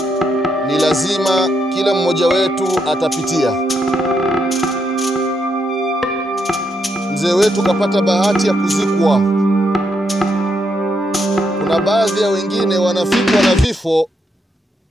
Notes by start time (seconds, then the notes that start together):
Already playing: C4 G4 D5 D#5 D6
0.21 cross-stick
0.45 cross-stick
0.80 shaker
0.91 cross-stick
1.26 shaker
1.38 cross-stick
2.31 cross-stick
2.43 F5
2.66 shaker
2.70 shaker
2.73 cross-stick, shaker
2.86 C5
3.12 shaker
3.24 cross-stick
3.70 cross-stick, shaker
3.76 cross-stick
3.82 cross-stick
3.88 cross-stick
3.94 cross-stick
3.99 cross-stick
4.05 cross-stick
4.11 cross-stick
4.17 cross-stick
4.20 cross-stick
4.23 cross-stick
4.26 cross-stick
4.28 cross-stick
4.31 cross-stick
4.34 cross-stick
4.37 cross-stick
4.52 shaker
4.55 shaker
4.59 cross-stick, shaker
4.63 shaker
4.67 shaker
4.71 shaker
4.98 shaker
5.01 shaker
5.04 shaker
5.07 shaker
5.16 cross-stick
6.03 cross-stick
6.14 G3
6.38 shaker
6.44 A#4, shaker
6.49 cross-stick, shaker
6.63 D4
6.84 shaker
6.96 cross-stick
7.17 G4
7.42 cross-stick, shaker
7.66 cross-stick
8.24 shaker
8.35 cross-stick
8.70 shaker
8.82 cross-stick
9.73 C5, cross-stick
10.10 shaker
10.21 cross-stick
11.14 cross-stick, shaker
11.17 shaker
11.19 shaker
11.21 shaker
11.24 shaker
11.38 cross-stick
11.61 cross-stick
11.67 cross-stick
11.73 cross-stick
11.78 cross-stick
12.07 shaker
12.60 cross-stick
13.12 snare
13.28 snare
13.33 snare
13.39 snare
13.43 snare
13.45 snare
13.58 C2 C4 D6, closed hi-hat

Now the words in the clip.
ni lazima, kila mmoja wetu atapitia. Mzee wetu kapata bahati ya kuzikwa. Kuna baadhi ya wengine wanafikwa na vifo,